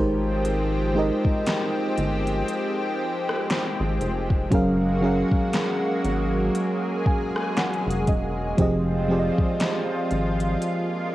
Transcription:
Already playing: analog synth bass G#1, analog synth pad F3 G#3 C4 G4, fm electric piano G#3 D#4 G4 A#4 C5
0.45 closed hi-hat
0.95 fm electric piano G#3 D#4 G4 A#4
0.99 fm electric piano D#5
1.25 analog synth bass G1, kick
1.46 snare, closed hi-hat
1.98 analog synth bass G1, closed hi-hat
2.27 closed hi-hat
2.49 closed hi-hat
3.29 cross-stick
3.50 snare, closed hi-hat
3.80 analog synth bass G#1
4.01 analog synth bass F1, closed hi-hat
4.30 kick
4.50 analog synth bass F#1, fm electric piano F#3 C#4 G#4 A#4, analog synth pad F#3 A#3 F#4, kick, closed hi-hat
4.55 fm electric piano F5
5.01 fm electric piano F#3 C#4 G#4 A#4
5.06 fm electric piano F5
5.32 analog synth bass G#1, kick
5.53 snare, closed hi-hat
6.05 analog synth bass G#1, closed hi-hat
6.55 analog synth pad G#4, closed hi-hat
7.06 fm electric piano G#5, kick
7.36 cross-stick
7.56 fm electric piano F#5, snare, closed hi-hat
7.73 closed hi-hat
7.87 analog synth bass F1, closed hi-hat
8.07 analog synth bass E1, fm electric piano D#5, kick, closed hi-hat
8.57 analog synth bass F1, fm electric piano F3 C4 G4 G#4, analog synth pad F3 C4 F4, kick, closed hi-hat
8.61 fm electric piano D#5
9.08 fm electric piano F3 C4 G4 G#4
9.12 fm electric piano D5
9.19 fm electric piano D#5
9.38 analog synth bass G#1, kick
9.60 snare, closed hi-hat
10.11 analog synth bass G#1, closed hi-hat
10.40 closed hi-hat
10.62 analog synth pad A#3, closed hi-hat

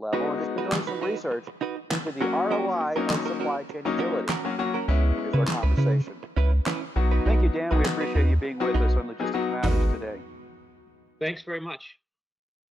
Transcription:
0.13 grand piano G#3 B3 D#4 F#4, clean electric guitar D#4 F#4 B4
0.29 muted clean electric guitar stroke
0.43 muted clean electric guitar stroke
0.58 clean electric guitar D#4 F#4 B4
0.72 snare, clap
0.87 clean electric guitar D#4 F#4 B4
1.01 clean electric guitar D#4 F#4 B4
1.18 muted clean electric guitar stroke
1.31 muted clean electric guitar stroke
1.47 muted clean electric guitar stroke
1.61 clean electric guitar D#4 F#4 B4
1.77 muted clean electric guitar stroke
1.91 muted clean electric guitar stroke, snare, clap
2.07 muted clean electric guitar stroke
2.20 grand piano F#3 A#3 C#4 F#4, clean electric guitar C#4 F#4 A#4
2.37 muted clean electric guitar stroke
2.51 clean electric guitar C#4 F#4 A#4
2.66 muted clean electric guitar stroke
2.80 muted clean electric guitar stroke
2.96 grand piano F#3 A#3 C#4 D#4, clean electric guitar C#4 F#4 A#4
3.10 snare, clap
3.26 clean electric guitar C#4 F#4 A#4
3.39 clean electric guitar C#4 F#4 A#4
3.56 muted clean electric guitar stroke
3.69 muted clean electric guitar stroke
3.85 grand piano F#3 A#3 C#4 D#4, muted clean electric guitar stroke
3.99 clean electric guitar C#4 F#4 A#4
4.15 muted clean electric guitar stroke
4.29 clean electric guitar C#4 F#4 A#4, snare, clap
4.45 grand piano F#3 A#3 C#4 F#4, muted clean electric guitar stroke
4.58 grand piano F#3 A#3 C#4 F#4, muted clean electric guitar stroke
4.74 clean electric guitar C#4 F#4 A#4
4.88 analog synth bass C#2, grand piano G#3 B3 C#4 E4, clean electric guitar C#4 E4 B4
5.04 muted clean electric guitar stroke
5.18 muted clean electric guitar stroke
5.33 analog synth bass C#3, clean electric guitar C#4 E4 B4
5.47 snare, clap
5.63 analog synth bass C#2, clean electric guitar C#4 E4 B4
5.77 analog synth bass C#3, clean electric guitar C#4 E4 B4
5.93 muted clean electric guitar stroke
6.07 muted clean electric guitar stroke
6.23 muted clean electric guitar stroke
6.37 analog synth bass C#2, clean electric guitar C#4 E4 B4
6.52 muted clean electric guitar stroke
6.66 clean electric guitar C#4 E4 B4, snare, clap
6.82 muted clean electric guitar stroke
6.96 analog synth bass B1, grand piano F#3 B3 D#4 F#4, muted clean electric guitar stroke
7.12 clean electric guitar D#4 F#4 B4
7.25 analog synth bass B1, clean electric guitar D#4 F#4 B4
7.41 muted clean electric guitar stroke
7.55 muted clean electric guitar stroke
7.71 analog synth bass B1, grand piano F#3 B3 D#4 F#4, clean electric guitar D#4 F#4 B4
7.85 muted clean electric guitar stroke, snare, clap
8.01 clean electric guitar D#4 F#4 B4
8.15 analog synth bass D#2, clean electric guitar D#4 F#4 B4
8.31 muted clean electric guitar stroke
8.45 muted clean electric guitar stroke
8.60 grand piano F#3 B3 D#4 F#4, muted clean electric guitar stroke
8.74 analog synth bass B1, clean electric guitar D#4 F#4 B4
8.90 muted clean electric guitar stroke
9.20 grand piano F#3 B3 D#4 G#4
9.34 grand piano F#3 B3 D#4 F#4
9.63 analog synth bass G#1, grand piano G#3 B3 D#4 F#4, clean electric guitar D#4 F#4 B4, snare, floor tom, open hi-hat

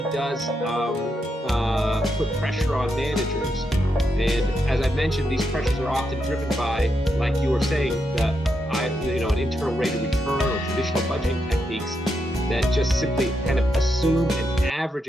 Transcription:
Already playing: steel-string acoustic guitar D#3 C#4 A#4
0.05 upright piano C#5
0.11 steel-string acoustic guitar C#4
0.39 steel-string acoustic guitar A#3
0.48 upright piano C#5
0.60 upright piano B4
0.66 steel-string acoustic guitar A#4
0.76 upright piano A#4
0.87 upright piano G#4
0.95 steel-string acoustic guitar C#4
1.03 upright piano F#4
1.16 upright piano A#4
1.22 steel-string acoustic guitar A#4
1.49 upright bass G#1, steel-string acoustic guitar G#2, kick, shaker
1.74 upright piano D#5, shaker
1.79 steel-string acoustic guitar D#4
1.93 shaker
2.02 upright piano C#5, snare, shaker
2.07 steel-string acoustic guitar A#4
2.30 upright bass G#1, steel-string acoustic guitar D#4, upright piano B4, shaker
2.58 upright bass G#1, steel-string acoustic guitar B3, upright piano A#4, kick, shaker
2.84 upright piano A#4
2.89 steel-string acoustic guitar A#4, shaker
3.04 shaker
3.13 steel-string acoustic guitar D#4, upright piano G#4, snare
3.17 shaker
3.29 upright piano G#4
3.41 upright bass E1, upright piano A#4, steel-string acoustic guitar A#4, shaker
3.71 upright bass F#1, steel-string acoustic guitar F#2, kick, shaker
3.96 upright piano C#5
4.00 steel-string acoustic guitar E4, kick, shaker
4.27 steel-string acoustic guitar F#4, snare, shaker
4.39 upright piano B4
4.53 upright bass F#1, steel-string acoustic guitar E4, upright piano A#4, shaker
4.83 upright bass F#1, steel-string acoustic guitar A#3, kick, shaker
4.97 upright piano A#4
5.09 steel-string acoustic guitar F#4, upright piano G#4, shaker
5.25 upright piano F#4
5.37 steel-string acoustic guitar E4, upright piano G#4, snare, shaker
5.53 upright piano F#4
5.65 upright bass C#2, steel-string acoustic guitar C#3, upright piano B4, kick, shaker
5.95 steel-string acoustic guitar C#3, shaker
6.20 steel-string acoustic guitar C#4, upright piano D#5, shaker
6.39 shaker
6.50 steel-string acoustic guitar G#4, upright piano C#5, snare, shaker
6.78 upright bass C#2, steel-string acoustic guitar C#4, upright piano B4, shaker
7.05 upright bass C#2, steel-string acoustic guitar B3, upright piano A#4, kick, shaker
7.32 steel-string acoustic guitar G#4, upright piano A#4, shaker
7.61 steel-string acoustic guitar C#4, upright piano G#4, snare, shaker
7.78 upright piano F#4
7.89 upright bass C#2, steel-string acoustic guitar G#4, upright piano A#4, shaker
8.18 upright bass D#2, steel-string acoustic guitar D#3, kick, shaker
8.45 steel-string acoustic guitar C#4, upright piano D#5, kick, shaker
8.73 steel-string acoustic guitar F#4, upright piano G#4, snare, shaker
9.00 upright bass D#2, steel-string acoustic guitar C#4, upright piano F#4, shaker
9.18 shaker
9.29 upright bass D#2, steel-string acoustic guitar A#3, kick, shaker
9.57 steel-string acoustic guitar F#4, shaker
9.84 steel-string acoustic guitar C#4, snare, shaker
10.13 upright bass D#2, steel-string acoustic guitar F#4, kick, shaker
10.28 shaker
10.39 upright bass E2, steel-string acoustic guitar E3 F#4, nylon-string guitar F#3 G#4, upright piano D#5, kick, crash
10.67 nylon-string guitar B3, steel-string acoustic guitar E4, snare, shaker
10.95 steel-string acoustic guitar B3, upright piano C#5, snare, shaker
11.24 upright bass E2, nylon-string guitar B3, steel-string acoustic guitar E4, upright piano B4, shaker
11.51 upright bass E2, steel-string acoustic guitar B3, nylon-string guitar G#4, upright piano A#4, kick, shaker
11.79 nylon-string guitar B3, steel-string acoustic guitar E4, upright piano G#4, shaker
11.94 shaker
12.06 nylon-string guitar E4, steel-string acoustic guitar F#4, snare, shaker
12.34 upright bass A#1, steel-string acoustic guitar E4, nylon-string guitar G#4, shaker
12.62 upright bass B1, steel-string acoustic guitar B2 B4, nylon-string guitar F#3 F#4, upright piano D#5, kick, shaker
12.89 nylon-string guitar F#3, steel-string acoustic guitar C#4, kick, shaker
13.17 steel-string acoustic guitar B3, nylon-string guitar C#4, upright piano C#5, snare, shaker
13.45 upright bass B1, nylon-string guitar F#3, steel-string acoustic guitar C#4, upright piano B4, shaker
13.73 upright bass B1, steel-string acoustic guitar B3, nylon-string guitar F#4, upright piano C#5, kick, shaker
14.02 nylon-string guitar F#3, steel-string acoustic guitar C#4, upright piano B4, shaker
14.17 shaker
14.29 nylon-string guitar C#4, steel-string acoustic guitar B4, snare, shaker
14.57 upright bass D#2, steel-string acoustic guitar C#4, nylon-string guitar F#4, kick, shaker

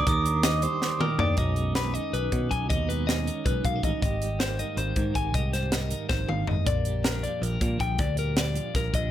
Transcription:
Already playing: clean electric guitar D#4
0.07 picked electric bass D#2, clean electric guitar D#2 A#4, glockenspiel D#6, kick, closed hi-hat
0.26 clean electric guitar D4, closed hi-hat
0.43 clean electric guitar D#3 D#5, snare, closed hi-hat
0.62 clean electric guitar G3 C5, closed hi-hat
0.82 clean electric guitar D4, snare
0.99 clean electric guitar A#2 G4 A#4, mid tom
1.19 picked electric bass D#2, clean electric guitar D4 D5, floor tom
1.37 picked electric bass B1, clean electric guitar B2 D#3 G#3 C#4 D#4 D#5, kick, closed hi-hat
1.56 clean electric guitar G#3, closed hi-hat
1.75 clean electric guitar C#4 B4, snare, closed hi-hat
1.94 clean electric guitar D#3 D#5, closed hi-hat
2.13 picked electric bass B1, clean electric guitar G#3 B4, closed hi-hat
2.32 clean electric guitar F#2 C#4, picked electric bass B2, kick, closed hi-hat
2.51 picked electric bass B1, clean electric guitar D#4 G#5, kick, closed hi-hat
2.70 picked electric bass D#2, clean electric guitar B2 D#4 D#5, kick, closed hi-hat
2.89 clean electric guitar G#3 B4, closed hi-hat
3.07 clean electric guitar C#4 D#5, snare, closed hi-hat
3.27 clean electric guitar D#3, closed hi-hat
3.45 picked electric bass B1, clean electric guitar G#3 B4, kick, closed hi-hat
3.65 picked electric bass B1, clean electric guitar F#2 A#3 F5, kick, closed hi-hat
3.76 clean electric guitar C#4
3.83 picked electric bass A1, clean electric guitar D#4 D#5, kick, closed hi-hat
4.02 picked electric bass G#1, clean electric guitar G#2 G4 D#5, kick, closed hi-hat
4.22 clean electric guitar G3, closed hi-hat
4.40 clean electric guitar A#3 C5, snare, closed hi-hat
4.59 clean electric guitar D#3 D#5, closed hi-hat
4.77 picked electric bass G#1, clean electric guitar G3 C5, closed hi-hat
4.96 picked electric bass G#2, clean electric guitar D#3 A#3, kick, closed hi-hat
5.15 picked electric bass G#1, clean electric guitar G4 G#5, kick, closed hi-hat
5.34 picked electric bass C2, clean electric guitar G#2 G4 D#5, kick, closed hi-hat
5.53 clean electric guitar G3 C5, snare, closed hi-hat
5.72 clean electric guitar A#3 D#5, snare, closed hi-hat
5.91 clean electric guitar D#3, closed hi-hat
6.09 picked electric bass G#1, clean electric guitar F2 C5, kick, snare
6.28 picked electric bass G#1, clean electric guitar G2 F5, mid tom
6.47 picked electric bass G#1, clean electric guitar G#2 D#5, floor tom
6.66 picked electric bass A#1, clean electric guitar A#2 D5, kick, closed hi-hat
6.85 clean electric guitar G3, closed hi-hat
7.04 clean electric guitar D4 A#4, snare, closed hi-hat
7.23 clean electric guitar F3 D5, closed hi-hat
7.42 picked electric bass A#1, clean electric guitar G3 A#4, closed hi-hat
7.61 clean electric guitar F2 D4, picked electric bass A#2, kick, closed hi-hat
7.80 picked electric bass A#1, clean electric guitar G#4 G5, kick, closed hi-hat
7.98 picked electric bass D2, clean electric guitar A#2 D5, kick, closed hi-hat
8.17 clean electric guitar G3 A#4, closed hi-hat
8.37 clean electric guitar D4 D5, snare, closed hi-hat
8.55 clean electric guitar F3, closed hi-hat
8.74 picked electric bass A#1, clean electric guitar G3 A#4, kick, snare, closed hi-hat
8.92 picked electric bass A#1, clean electric guitar F2 D4 D#5, kick, closed hi-hat

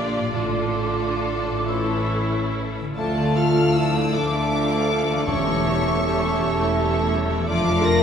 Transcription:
Already playing: double bass section A#1, harp A#2 D4 F4 A#4, cello section A#2, viola section D3 D4, violin section F4 D5, clarinet G4, cor anglais D5, flute D6
0.18 harp A2
0.23 harp D4
0.27 harp F4
0.32 timpani A2, viola section D3 D4, clarinet F4, violin section F4 A4, harp D5, flute D6
0.36 double bass section A1, cello section A2, cor anglais D5
1.50 harp A2
1.54 harp C#4
1.59 harp E4
1.64 clarinet E4, harp E5, flute E6
1.68 viola section E3 C#4, violin section E4 A4, cor anglais C#5
2.81 harp D3
2.85 harp A3
2.90 harp F4
2.94 cello section D2, french horn section A3, bassoon A3, clarinet A4, harp D5, cor anglais F5, violin section A5, flute A5
2.98 double bass section D2, viola section F3 D4, violin section D4 A4
3.18 viola section D3 A3, violin section F4 D5
3.36 viola section F3 D4, violin section D4 A4 F6, french horn section F4
3.56 viola section D3 A3, violin section F4 D5
3.74 viola section F3 D4, violin section D4 A4 E6, french horn section E4
3.94 viola section D3 A3, violin section F4 D5
4.12 cello section D2, double bass section D2, viola section F3 D4, bassoon A3, violin section D4 A4 D6, french horn section D4, clarinet A4, cor anglais F5, flute A5
4.32 viola section D3 A3, violin section F4 D5
4.52 viola section F3 D4, violin section D4 A4
4.70 viola section D3 A3, violin section F4 D5
4.90 viola section F3 D4, violin section D4 A4
5.09 viola section D3 A3, harp E3, violin section F4 D5
5.15 harp A3
5.20 harp E4
5.24 double bass section E1, timpani E2, cello section E2, bassoon A3, french horn section C#4, clarinet G4, harp A4, violin section A4, cor anglais E5, flute A5
5.28 viola section G3 G4, violin section C#5 C#6
5.47 viola section A3 E4, violin section A4 C#5
5.66 viola section G3 G4, violin section A4 C#5
5.83 viola section A3 E4, violin section A4 C#5
6.03 viola section G3 G4, violin section A4 C#5
6.20 viola section A3 E4, violin section A4 C#5
6.39 double bass section E1, cello section E2, viola section G3 G4, violin section A4 C#5
6.59 viola section A3 E4, violin section A4 C#5
6.78 viola section G3 G4, violin section A4 C#5
6.96 viola section A3 E4, violin section A4 C#5
7.13 viola section G3 G4, violin section A4 C#5
7.31 harp F3, viola section A3 E4, violin section A4 C#5
7.35 harp A3
7.40 harp D4
7.44 french horn section D4, viola section F4, harp A4, cor anglais D5, violin section D6
7.48 double bass section F1, cello section F2, viola section F3, bassoon A3, clarinet F4, violin section F4 D5, flute A5
7.66 viola section A3 D4, violin section A4 F5
7.83 viola section F3 F4, violin section F4 D5 A#6, french horn section A#4

